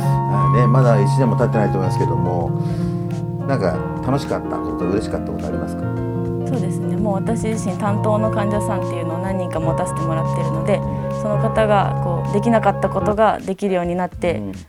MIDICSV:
0, 0, Header, 1, 2, 480
1, 0, Start_track
1, 0, Key_signature, -5, "minor"
1, 0, Tempo, 616650
1, 17, Time_signature, 6, 3, 24, 8
1, 2897, Tempo, 690449
1, 5777, Tempo, 587659
1, 6737, Tempo, 563910
1, 10211, End_track
2, 0, Start_track
2, 0, Title_t, "Harp"
2, 0, Program_c, 0, 46
2, 0, Note_on_c, 0, 61, 41
2, 0, Note_on_c, 0, 65, 46
2, 0, Note_on_c, 0, 77, 67
2, 19, Note_on_c, 0, 82, 78
2, 25, Note_on_c, 0, 49, 49
2, 259, Note_on_c, 0, 58, 42
2, 262, Note_on_c, 0, 85, 76
2, 490, Note_on_c, 0, 56, 37
2, 714, Note_off_c, 0, 82, 0
2, 716, Note_off_c, 0, 58, 0
2, 724, Note_on_c, 0, 58, 47
2, 724, Note_on_c, 0, 82, 81
2, 890, Note_off_c, 0, 56, 0
2, 947, Note_off_c, 0, 61, 0
2, 956, Note_on_c, 0, 61, 45
2, 1184, Note_off_c, 0, 65, 0
2, 1192, Note_on_c, 0, 65, 47
2, 1192, Note_on_c, 0, 80, 81
2, 1421, Note_off_c, 0, 82, 0
2, 1421, Note_on_c, 0, 46, 55
2, 1431, Note_on_c, 0, 82, 81
2, 1467, Note_off_c, 0, 49, 0
2, 1606, Note_off_c, 0, 80, 0
2, 1683, Note_on_c, 0, 53, 45
2, 1924, Note_on_c, 0, 51, 37
2, 2157, Note_off_c, 0, 53, 0
2, 2166, Note_on_c, 0, 53, 43
2, 2338, Note_off_c, 0, 51, 0
2, 2369, Note_off_c, 0, 77, 0
2, 2391, Note_off_c, 0, 58, 0
2, 2401, Note_on_c, 0, 58, 40
2, 2642, Note_off_c, 0, 61, 0
2, 2651, Note_on_c, 0, 61, 49
2, 2904, Note_off_c, 0, 46, 0
2, 2907, Note_on_c, 0, 39, 55
2, 2910, Note_on_c, 0, 70, 71
2, 2911, Note_off_c, 0, 65, 0
2, 2914, Note_off_c, 0, 53, 0
2, 2915, Note_off_c, 0, 61, 0
2, 2919, Note_off_c, 0, 85, 0
2, 3142, Note_off_c, 0, 58, 0
2, 3148, Note_on_c, 0, 58, 46
2, 3151, Note_on_c, 0, 68, 65
2, 3398, Note_on_c, 0, 63, 42
2, 3403, Note_on_c, 0, 66, 47
2, 3644, Note_off_c, 0, 82, 0
2, 3646, Note_on_c, 0, 41, 54
2, 3651, Note_on_c, 0, 75, 81
2, 3656, Note_off_c, 0, 39, 0
2, 3656, Note_off_c, 0, 70, 0
2, 3660, Note_off_c, 0, 68, 0
2, 3661, Note_off_c, 0, 58, 0
2, 3662, Note_off_c, 0, 66, 0
2, 3891, Note_on_c, 0, 57, 36
2, 4118, Note_on_c, 0, 60, 38
2, 4136, Note_on_c, 0, 65, 43
2, 4153, Note_on_c, 0, 72, 74
2, 4356, Note_on_c, 0, 46, 47
2, 4356, Note_on_c, 0, 70, 62
2, 4373, Note_off_c, 0, 41, 0
2, 4375, Note_off_c, 0, 57, 0
2, 4376, Note_off_c, 0, 63, 0
2, 4376, Note_off_c, 0, 75, 0
2, 4379, Note_off_c, 0, 72, 0
2, 4380, Note_off_c, 0, 60, 0
2, 4585, Note_on_c, 0, 53, 38
2, 4818, Note_on_c, 0, 51, 37
2, 5052, Note_off_c, 0, 53, 0
2, 5060, Note_on_c, 0, 53, 34
2, 5225, Note_off_c, 0, 51, 0
2, 5297, Note_on_c, 0, 58, 36
2, 5549, Note_on_c, 0, 61, 35
2, 5771, Note_off_c, 0, 46, 0
2, 5778, Note_on_c, 0, 46, 54
2, 5781, Note_on_c, 0, 82, 55
2, 6039, Note_on_c, 0, 73, 54
2, 6260, Note_off_c, 0, 82, 0
2, 6270, Note_on_c, 0, 82, 55
2, 6505, Note_off_c, 0, 61, 0
2, 6515, Note_on_c, 0, 61, 47
2, 6520, Note_on_c, 0, 84, 44
2, 6739, Note_off_c, 0, 82, 0
2, 6749, Note_on_c, 0, 82, 52
2, 6918, Note_off_c, 0, 84, 0
2, 6969, Note_off_c, 0, 73, 0
2, 6979, Note_on_c, 0, 73, 49
2, 7047, Note_off_c, 0, 65, 0
2, 7218, Note_off_c, 0, 82, 0
2, 7230, Note_on_c, 0, 37, 54
2, 7230, Note_on_c, 0, 82, 50
2, 7238, Note_off_c, 0, 46, 0
2, 7317, Note_off_c, 0, 70, 0
2, 7447, Note_off_c, 0, 73, 0
2, 7457, Note_on_c, 0, 73, 50
2, 7694, Note_off_c, 0, 82, 0
2, 7704, Note_on_c, 0, 82, 57
2, 7937, Note_off_c, 0, 61, 0
2, 7941, Note_on_c, 0, 84, 42
2, 7947, Note_on_c, 0, 61, 43
2, 8175, Note_off_c, 0, 82, 0
2, 8178, Note_off_c, 0, 53, 0
2, 8186, Note_on_c, 0, 82, 47
2, 8352, Note_off_c, 0, 84, 0
2, 8417, Note_off_c, 0, 73, 0
2, 8427, Note_on_c, 0, 73, 56
2, 8469, Note_off_c, 0, 58, 0
2, 8674, Note_off_c, 0, 37, 0
2, 8681, Note_on_c, 0, 37, 58
2, 8685, Note_off_c, 0, 82, 0
2, 8686, Note_on_c, 0, 80, 52
2, 8904, Note_off_c, 0, 73, 0
2, 8914, Note_on_c, 0, 73, 52
2, 9138, Note_off_c, 0, 80, 0
2, 9149, Note_on_c, 0, 80, 56
2, 9395, Note_off_c, 0, 61, 0
2, 9401, Note_on_c, 0, 82, 49
2, 9405, Note_on_c, 0, 61, 49
2, 9629, Note_off_c, 0, 80, 0
2, 9640, Note_on_c, 0, 80, 54
2, 9803, Note_off_c, 0, 82, 0
2, 9873, Note_off_c, 0, 73, 0
2, 9883, Note_on_c, 0, 73, 55
2, 10100, Note_off_c, 0, 80, 0
2, 10111, Note_on_c, 0, 41, 63
2, 10112, Note_on_c, 0, 80, 56
2, 10131, Note_off_c, 0, 37, 0
2, 10211, Note_off_c, 0, 41, 0
2, 10211, Note_off_c, 0, 61, 0
2, 10211, Note_off_c, 0, 73, 0
2, 10211, Note_off_c, 0, 80, 0
2, 10211, End_track
0, 0, End_of_file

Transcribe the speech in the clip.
ねまだ1年も経ってないと思いますけども なんか楽しかったこと嬉しかったことありますか？そうですね。もう私自身担当の患者さんっていうのを何人か持たせてもらってるので、うん。その方がこうできなかったことができるようになって、うん。